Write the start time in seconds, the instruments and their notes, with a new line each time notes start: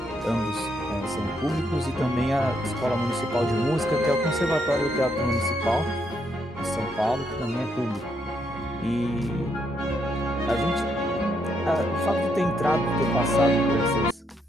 0.07 double bass section C2, viola section D#3 D#4, french horn section D#4, cor anglais D#4, cello section G#4, violin section G#4 C5 D#6
0.31 viola section D#3 D#4, violin section G#4 C5
0.54 double bass section C2, viola section D#3 D#4, cello section G4, violin section G#4 C5
0.78 viola section D#3 D#4, violin section G#4 C5
1.01 double bass section F1, viola section G#3 F4, french horn section C4, cor anglais C4, cello section F4, violin section G#4 C5 C6
1.25 viola section G#3 F4, violin section G#4 C5
1.36 french horn section G4, cor anglais G4, violin section G6
1.48 double bass section F1, viola section G#3 F4, cor anglais F4, french horn section F4, violin section G#4 C5 F6
1.72 viola section G#3 F4, violin section G#4 C5
1.82 french horn section D#4, cor anglais D#4, violin section D#6
1.94 double bass section F1, viola section G#3 F4, cor anglais C#4, french horn section C#4, violin section G#4 C5 C#6
2.18 viola section G#3 F4, violin section G#4 C5
2.39 double bass section G#1, timpani G#2, viola section G#3 F4, cor anglais C4, french horn section C4, cello section D#4, violin section G#4 C5 C6
2.63 viola section G#3 F4, violin section G#4 C5
2.73 cor anglais C#4, french horn section C#4, violin section C#6
2.84 double bass section G#1, viola section G#3 F4, cor anglais C4, french horn section C4, cello section F4, violin section G#4 C5 C6
3.08 viola section G#3 F4, violin section G#4 C5
3.30 double bass section G#1, viola section G#3 F4, cor anglais F4, french horn section F4, cello section G#4, violin section G#4 C5 F6
3.55 viola section G#3 F4, violin section G#4 C5
3.78 double bass section D#2, viola section G#3 F#4, violin section G#4 D#5 C7, cor anglais C5, french horn section C5
4.01 viola section G#3 F#4, violin section G#4 D#5
4.23 double bass section D#2, viola section G#3 F#4, cello section F#4, violin section G#4 D#5 A#6, french horn section A#4, cor anglais A#4
4.48 viola section G#3 F#4, violin section G#4 D#5
4.69 double bass section D#2, viola section G#3 F#4, cello section D#4, violin section G#4 D#5 C7, french horn section C5, cor anglais C5
4.93 viola section G#3 F#4, violin section G#4 D#5
5.16 double bass section F1, viola section G#3 F4, cello section C#4, violin section G#4 C#5 C#7, french horn section C#5, cor anglais C#5
5.39 viola section G#3 F4, violin section G#4 C#5
5.62 double bass section F1, viola section G#3 F4, cello section F4, french horn section G#4, cor anglais G#4, violin section G#4 C#5 G#6
5.86 viola section G#3 F4, violin section G#4 C#5
6.09 double bass section F1, viola section G#3 F4, cello section G#4, violin section G#4 C#5
6.33 viola section G#3 F4, violin section G#4 C#5
6.56 double bass section F#1, viola section F#3 F4, cor anglais C#4, french horn section C#4, cello section A#4, violin section A#4 C#5 C#6
6.79 viola section F#3 F4, violin section A#4 C#5
6.91 french horn section G#4, cor anglais G#4, violin section G#6
7.02 double bass section F#1, viola section F#3 D#4, french horn section F#4, cor anglais F#4, cello section A4, violin section A4 C#5 F#6
7.27 viola section F#3 D#4, violin section A4 C#5
7.39 french horn section F4, cor anglais F4, violin section F6
7.51 double bass section G#1, viola section F#3 D#4, french horn section D#4, cor anglais D#4, cello section G#4, violin section G#4 C5 D#6
7.76 viola section F#3 D#4, violin section G#4 C5
7.88 french horn section C4, cor anglais C4, violin section C6
8.00 double bass section C#2, timpani C#3, viola section F3 F4, french horn section C#4, cor anglais C#4, cello section F4, violin section G#4 C#5 C#6
8.18 timpani C#3
8.25 timpani C#3, viola section F3 F4, violin section G#4 C#5
8.42 timpani C#3
8.49 double bass section C#2, timpani C#3, viola section F3 F4
8.53 timpani C#3, violin section F4
8.66 timpani C#3
8.74 timpani C#3
8.78 timpani C#3, viola section F3 F4
8.90 timpani C#3, violin section C5
8.98 timpani C#3
9.03 double bass section C#2, timpani C#3, viola section F3 F4, violin section A#4
9.13 timpani C#3
9.21 timpani C#3
9.28 timpani C#3, viola section F3 F4
9.38 timpani C#3
9.44 timpani C#3, violin section G#4
9.53 double bass section C#2, tuba C#2, trombone section F3 G#3, viola section F3 G#3, french horn section C#4 F4, trumpet section C#5, cor anglais G#5, flute section F6
9.77 cello section C#4, violin section F4 C#5, cor anglais G#5, flute section F6
9.89 cello section C4, violin section D#4 C5
10.01 cello section C#4, violin section F4 C#5, cor anglais G#5, flute section F6
10.25 cor anglais G#5, flute section F6
10.36 cello section D#4, violin section F#4 D#5
10.48 cello section F4, violin section G#4 F5, cor anglais G#5, flute section F6
10.71 cor anglais G#5, flute section F6
10.84 cello section C#4, violin section F4 C#5
10.95 tuba F1, double bass section F2, cello section C#4, violin section F4 C#5, cor anglais G#5, flute section C#6
11.19 cello section G#3, violin section C4 G#4, cor anglais G#5, flute section C#6
11.42 cello section A#3, violin section C#4 A#4, cor anglais G#5, flute section C#6
11.68 cor anglais G#5, flute section C#6
11.80 cello section C4, violin section D#4 C5
11.91 cello section C#4, violin section F4 C#5, cor anglais G#5, flute section C#6
12.16 cor anglais G#5, flute section C#6
12.38 double bass section A#1, tuba A#1, viola section F3 G#3, trombone section F3 G#3, french horn section C#4 F4, trumpet section C#5, cor anglais G#5, flute section C#6
12.62 cello section A#3, violin section C#4 A#4, cor anglais G#5, flute section C#6
12.73 cello section G#3, violin section C4 G#4
12.85 cello section A#3, violin section C#4 A#4, cor anglais G#5, flute section C#6
13.09 cor anglais G#5, flute section C#6
13.21 cello section C4, violin section D#4 C5
13.31 cello section C#4, violin section F4 C#5, cor anglais G#5, flute section C#6
13.55 cor anglais G#5, flute section C#6
13.67 cello section A#3, violin section C#4 A#4
13.77 double bass section C#2, tuba C#2, trombone section C#3 A#3, viola section A#3, cello section A#3, violin section C#4 A#4, cor anglais A#4, flute section C#6
14.02 cello section F3, violin section G#3 F4, cor anglais A#4, flute section C#6